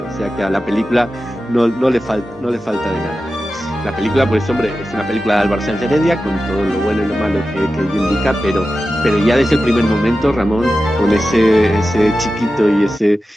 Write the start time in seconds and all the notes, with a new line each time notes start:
0.03 C2 C3 C4 D#4 G4 G5
0.14 G#4
0.25 C4 D#4 G4
0.37 A#4
0.47 D2 D3 C4 D#4 C5 G5
0.68 C4 D#4 G4 D5
0.80 D#5
0.90 C2 C3 C4 D#4 C5 G5
1.12 C4 D#4 G4 G#5
1.24 G#4
1.35 A#1 A#2 D4 F4 A#4 A#5
1.59 D4 F4 A#4
1.82 C2 C3
2.05 D4 F4 A#4
2.27 G#1 G#2
2.50 D4 F4 A#4
2.68 A#3 D#4 G4
2.72 D#2 G3 A#4 A#5
2.94 G3 G4 G5
3.06 G#4 G#5
3.17 D#2 G3 A#4 A#5
3.28 D5 D6
3.39 G3
3.50 C5 C6
3.61 D#2 G3 A#4 A#5
3.72 G#4 G#5
3.83 G3
3.94 G4 G5
4.01 A#3 D#4 G4
4.05 G1 G2 D#4 A#4 A#5
4.16 G#4 G#5
4.27 D#4
4.38 G4 G5
4.49 G1 G2 D#4 F4 F5
4.71 D#4 D#5
4.82 F4 F5
4.93 G1 G2 D#4 G4 G5
5.15 D#4
5.33 C2 C4 D#4 G4
5.37 C2 D#4 G4 G5
5.59 D#4 D#5
5.70 F4 F5
5.80 C2 D#4 G4 G5
5.92 A#4 A#5
6.03 D#4
6.13 G#4 G#5
6.24 C2 D#4 G4 G5
6.35 F4 F5
6.46 D#4
6.57 D#4 D#5
6.63 C4 D#4 G4
6.67 D#2 C4 G4 G5
6.79 G4 G5
6.90 C4
7.01 F4 F5
7.11 D#2 C4 D#4 D#5
7.33 C4 D4 D5
7.45 D#4 D#5
7.55 D#2 C4 A#4 A#5
7.77 C4 C5 C6
7.89 D5 D6
7.95 C4 D#4 A4 D#6
7.99 C2 C4 D#5 D#6
8.11 F5 F6
8.32 D5 D6
8.43 D2 A3 D#5 D#6
8.65 F5 F6
8.76 G5 G6
8.87 D#2 A3 F5 F6
9.08 D#5 D#6
9.20 D5 D6
9.26 A#3 D4 A#4
9.31 D2 A#3
9.41 F5 F6
9.63 D#5 D#6
9.74 D#2 A#3 D5 D6
9.85 C5 C6
10.07 A#4 A#5
10.18 C2 C4
10.59 A#3 C4 G4 C5 C6
10.63 D#2 A#3 C6
10.84 A4 A5
10.95 A#4 A#5
11.02 A#3 E4 G4 C5
11.06 E1 E2 G3 C6
11.16 C#5 C#6
11.39 C5 C6
11.47 F2 C4 D#4 F4 A4 A5
11.52 F1 F2 D#3 A5
11.62 G4 G5
11.72 A4 A5
11.92 A#1 A#2 A#3 D4 F4 A4 A5
11.96 A#2 D3
12.41 D2 D3 A#4 A#5
12.85 C2 C3